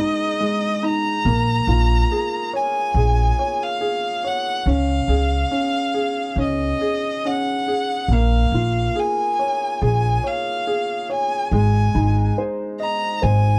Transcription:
Already playing: felt piano G#3, violin D#5
0.00 felt piano D#4
0.40 felt piano G#3
0.83 felt piano D#4, violin A#5
1.25 upright bass A#1, felt piano A#3
1.67 upright bass A#1, felt piano F4
2.12 felt piano G#4
2.54 felt piano C#5, violin G#5
2.94 upright bass A#1, felt piano G#4
3.39 felt piano C#5
3.63 violin F5
3.81 felt piano G#4
4.24 felt piano C#5, violin F#5
4.66 upright bass C#2, felt piano C#4, violin F5
5.08 upright bass C#2, felt piano G#4
5.51 felt piano C#4
5.94 felt piano G#4
6.36 upright bass C#2, felt piano C#4
6.42 violin D#5
6.81 felt piano G#4
7.25 felt piano C#4, violin F#5
7.68 felt piano G#4
8.08 upright bass A#1, felt piano A#3
8.14 violin F5
8.52 upright bass A#1, felt piano F4
8.96 felt piano G#4, violin G#5
9.39 felt piano C#5
9.82 upright bass A#1, felt piano G#4, violin G#5
10.24 felt piano C#5, violin F5
10.67 felt piano G#4
11.10 felt piano C#5, violin G#5
11.51 upright bass G#1, felt piano G#3, violin G#5
11.95 upright bass G#1, felt piano D#4
12.38 felt piano C5
12.80 felt piano D#5, violin A#5
13.22 upright bass G#1, felt piano C5, violin G#5

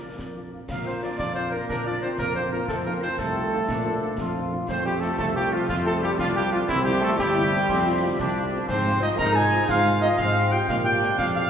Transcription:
Already playing: trombone section D4, flute section A#4, cornet A#4, woodwind section A#4 D5
0.02 french horn section F3 D4 F4
0.18 tuba F2, concert bass drum, snare
0.35 french horn section F3 D4 F4
0.52 french horn section F3 D4 F4
0.68 tuba A#2, trombone section A#3, euphonium F4, cornet F5, flute section F5, woodwind section F5, concert bass drum, snare, crash
0.85 french horn section F3 D4 F4, euphonium C4, flute section C5, cornet C5, woodwind section C5
1.02 french horn section F3 D4 F4, euphonium D4, flute section D5, cornet D5, woodwind section D5, snare
1.16 tuba F2, euphonium D4, trombone section F4, cornet D5, flute section D5, woodwind section D5, concert bass drum, snare
1.34 french horn section F3 D4 F4, euphonium C4, cornet C5, woodwind section C5, flute section C5
1.51 french horn section F3 D4 F4, euphonium A#3, cornet A#4, flute section A#4, woodwind section A#4
1.68 tuba A#2, euphonium A#3, trombone section D4, flute section A#4, cornet A#4, woodwind section A#4, concert bass drum, snare
1.86 french horn section F3 D4 F4, euphonium D4, cornet D5, flute section D5, woodwind section D5
2.02 french horn section F3 D4 F4, euphonium C4, cornet C5, flute section C5, woodwind section C5
2.18 tuba F2, trombone section A#3, euphonium A#3, flute section A#4, cornet A#4, woodwind section A#4, concert bass drum, snare
2.35 french horn section F3 D4 F4, euphonium C4, woodwind section C5, flute section C5, cornet C5
2.51 french horn section F3 D4 F4, euphonium A#3, woodwind section A#4, cornet A#4, flute section A#4
2.68 tuba F2, euphonium A3, trombone section C4, flute section A4, woodwind section A4, cornet A4, concert bass drum, snare, crash
2.84 french horn section F3 D#4 F4, euphonium A#3, woodwind section A#4, flute section A#4, cornet A#4
3.01 french horn section F3 D#4 F4, euphonium C4, flute section C5, woodwind section C5, cornet C5, snare
3.18 tuba C2, euphonium A3, trombone section C4, woodwind section A4, cornet A4, flute section A4, concert bass drum, snare
3.36 french horn section F3 D#4 F4
3.51 french horn section F3 D#4 F4
3.69 tuba A#2, trombone section D4, concert bass drum, snare
3.85 french horn section F3 D4 F4
4.01 french horn section F3 D4 F4
4.18 tuba F2, trombone section F4, concert bass drum, snare
4.35 french horn section F3 D4 F4
4.52 french horn section F3 D4 F4
4.68 tuba F2, trombone section A3, euphonium C4, cornet C5, flute section C5, woodwind section C5, concert bass drum, snare, crash
4.85 euphonium G3, french horn section A3 C4 F4, flute section G4, cornet G4, woodwind section G4
5.01 euphonium A3, french horn section A3 C4 F4, cornet A4, flute section A4, woodwind section A4, snare
5.18 tuba C2, euphonium A3, cornet A4, flute section A4, woodwind section A4, concert bass drum, snare
5.34 euphonium G3, french horn section A3 C4 F4, flute section G4, cornet G4, woodwind section G4
5.52 euphonium F3, french horn section A3 C4 F4, flute section F4, cornet F4, woodwind section F4
5.68 tuba F2, euphonium F3, trombone section C4, flute section F4, woodwind section F4, cornet F4, concert bass drum, snare
5.84 euphonium A3, french horn section A3 C4 F4, flute section A4, woodwind section A4, cornet A4
6.00 euphonium G3, french horn section A3 C4 F4, flute section G4, cornet G4, woodwind section G4
6.16 tuba C2, euphonium F3, trombone section D4, flute section F4, woodwind section F4, cornet F4, concert bass drum, snare
6.34 euphonium G3, french horn section A3 C4 F4, flute section G4, woodwind section G4, cornet G4
6.51 euphonium F3, french horn section A3 C4 F4, flute section F4, cornet F4, woodwind section F4
6.68 tuba C2, euphonium E3, trombone section C4, woodwind section E4, flute section E4, cornet E4, concert bass drum, snare, crash
6.83 euphonium G3, french horn section A#3 C4 E4, flute section G4, cornet G4, woodwind section G4
7.00 euphonium A3, french horn section A#3 C4 E4, flute section A4, woodwind section A4, cornet A4, snare
7.16 tuba G1, euphonium G3, trombone section E4, flute section G4, woodwind section G4, cornet G4, concert bass drum, snare
7.35 french horn section A#3 C4 E4
7.51 french horn section A#3 C4 E4
7.68 tuba F2, trombone section C4, concert bass drum, snare
7.85 french horn section A3 C4 F4
8.01 french horn section A3 C4 F4
8.19 tuba C2, trombone section D4, concert bass drum, snare
8.35 french horn section A3 C4 F4
8.52 french horn section A3 C4 F4
8.67 tuba G#2, trombone section C4, euphonium C4, flute section C5, cornet C5, woodwind section C5, concert bass drum, snare, crash
8.84 french horn section G#3 C4 F4
9.01 french horn section G#3 C4 F4, euphonium D#4, flute section D#5, cornet D#5, woodwind section D#5, snare
9.17 tuba G#2, trombone section D#4, euphonium A#4, flute section A#5, cornet A#5, woodwind section A#5, concert bass drum, snare
9.33 french horn section G#3 C4 F4, euphonium G#4, flute section G#5, cornet G#5, woodwind section G#5
9.52 french horn section G#3 C4 F4
9.68 tuba G#2, euphonium F4, trombone section F4, flute section F5, cornet F5, woodwind section F5, concert bass drum, snare
9.86 french horn section G#3 C4 F4
10.01 french horn section G#3 C4 F4, euphonium D#4, flute section D#5, cornet D#5, woodwind section D#5
10.18 tuba G#2, trombone section C4, euphonium F4, flute section F5, cornet F5, woodwind section F5, concert bass drum, snare
10.35 french horn section G#3 C4 F4
10.50 french horn section G#3 C4 F4, euphonium G4, flute section G5, cornet G5, woodwind section G5
10.68 tuba A#2, trombone section D4, euphonium F4, flute section F5, cornet F5, woodwind section F5, concert bass drum, snare, crash
10.84 french horn section G#3 A#3 F4, euphonium G4, flute section G5, cornet G5, woodwind section G5
11.01 french horn section G#3 A#3 F4, snare
11.16 tuba F2, euphonium F4, flute section F5, cornet F5, woodwind section F5, concert bass drum, snare
11.34 french horn section G#3 A#3 F4, euphonium F4, flute section F5, cornet F5, woodwind section F5

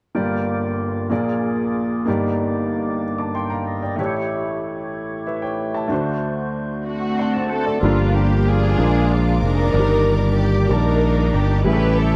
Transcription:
0.15 grand piano G1 G2 A#3 F4 G4 D5, tonewheel organ A#3 F4 G4 D5
1.10 grand piano A#1 A#2 A#3 F4 G#4 D5, tonewheel organ A#3 F4 G#4 D5
2.05 grand piano G1 G2 A#3 D#4 G4, tonewheel organ G2 A#3 D#4 G4 D5
2.09 grand piano D5
3.18 grand piano A5 D6
3.35 grand piano G5 C6, tonewheel organ G5
3.50 grand piano F5 A#5
3.67 tonewheel organ D#5
3.82 grand piano D5 G5
3.96 grand piano A1 A2 A3 E4 G4, tonewheel organ A3 E4 G4 B4
4.00 grand piano C#5
4.06 tonewheel organ C#5
5.27 grand piano B4 E5
5.42 grand piano C#5 G5
5.74 grand piano E5 A5
5.88 grand piano D2 D3 A3 D4 F#4, tonewheel organ A3 D4 F#4 C5
5.92 grand piano C5
6.87 string section A3 C4 F#4
7.18 grand piano D5 A5, tonewheel organ F#5 C6
7.33 grand piano C5 F#5, tonewheel organ D5 A5
7.49 string section A4, tonewheel organ C5 F#5
7.66 grand piano A4 D5, tonewheel organ A4 D5
7.80 fingered electric bass G1, grand piano G2 G3 D4 F4, tonewheel organ F3 D4 F4 A#4, string section A#3 D4 F4 A#4 F5 G5 D6
7.84 grand piano A#4
8.15 string section G4
8.47 string section D4 F4 G#4
8.78 fingered electric bass A#1, grand piano A#2 G#3 D4 F4 A#4, tonewheel organ F3 A#3 C#4 G#4, string section G#5
8.84 tonewheel organ D5
9.11 string section F4
9.42 fingered electric bass F1, string section D4 D#4 A#4
9.72 fingered electric bass G1, grand piano G2 D#3 F3 A#4 D5, tonewheel organ D#3 A#3 G4 D5, string section D5
9.79 grand piano G3
10.40 string section G4
10.69 fingered electric bass A#1, grand piano D#3 G3 D5 A5, string section D4 D#4 A#4
11.34 fingered electric bass G1, string section G4
11.64 fingered electric bass A1, grand piano A2 G3 C#4 E4 G#4, tonewheel organ E3 G3 A3 B3, string section E4 G4 B4 E5 A5 C#6
11.72 tonewheel organ C#3, grand piano A4
11.98 string section A4

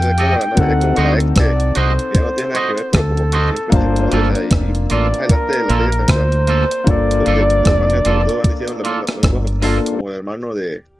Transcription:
Already playing: fingered electric bass F2, grand piano C4 D#4 G4 A4, flugelhorn G5
0.02 closed hi-hat
0.18 clean electric guitar G4 A4 D#5, closed hi-hat
0.41 closed hi-hat
0.55 fingered electric bass D2, grand piano C4 D#4 F#4, kick, closed hi-hat
0.59 grand piano A4, flugelhorn F#5
0.81 closed hi-hat
0.96 fingered electric bass D2, clean electric guitar F#4 C5 D#5, closed hi-hat
1.20 closed hi-hat
1.36 fingered electric bass C2, flugelhorn D5, kick, cross-stick, closed hi-hat
1.60 closed hi-hat
1.75 fingered electric bass C2, clean electric guitar F#4 C5 D#5, flugelhorn C5, closed hi-hat
1.99 closed hi-hat
2.15 kick, closed hi-hat
2.38 closed hi-hat
2.54 clean electric guitar F#4 C5 D#5, closed hi-hat
2.78 closed hi-hat
2.93 fingered electric bass D2, flugelhorn A4, kick, cross-stick, closed hi-hat
3.17 closed hi-hat
3.32 clean electric guitar F#4 C5 D#5, closed hi-hat
3.56 closed hi-hat
3.70 fingered electric bass G1, grand piano A#3 D4, flugelhorn C5, kick, closed hi-hat
3.74 grand piano F4 A5
3.96 closed hi-hat
4.12 fingered electric bass G1, clean electric guitar A#3 F4 A4, closed hi-hat
4.35 closed hi-hat
4.51 fingered electric bass F1, kick, cross-stick, closed hi-hat
4.75 closed hi-hat
4.90 fingered electric bass A1, clean electric guitar A#3 F4 A4, flugelhorn D5, closed hi-hat
5.14 closed hi-hat
5.29 flugelhorn A#4, kick, closed hi-hat
5.53 closed hi-hat
5.69 fingered electric bass A#1, clean electric guitar A#3 F4 A4, closed hi-hat
5.92 closed hi-hat
6.08 fingered electric bass D2, flugelhorn C5, kick, cross-stick, closed hi-hat
6.32 closed hi-hat
6.47 clean electric guitar A#3 F4 A4, closed hi-hat
6.71 closed hi-hat
6.84 fingered electric bass G1, grand piano A#3 D4 F4, kick, closed hi-hat
6.89 grand piano A4, flugelhorn D5
7.11 closed hi-hat
7.26 fingered electric bass G1, clean electric guitar A#3 F4 A4, closed hi-hat
7.50 closed hi-hat
7.65 fingered electric bass F1, kick, cross-stick, closed hi-hat
7.90 closed hi-hat
8.05 fingered electric bass F1, clean electric guitar A#3 F4 A4, closed hi-hat
8.29 closed hi-hat
8.44 kick, closed hi-hat
8.68 closed hi-hat
8.84 clean electric guitar A#3 F4 A4, closed hi-hat
9.07 cross-stick, closed hi-hat
9.23 fingered electric bass G1, kick, cross-stick, closed hi-hat
9.47 closed hi-hat
9.62 grand piano A#3 D4 F4 A4, clean electric guitar A#3 F4 A4, open hi-hat
9.86 closed hi-hat

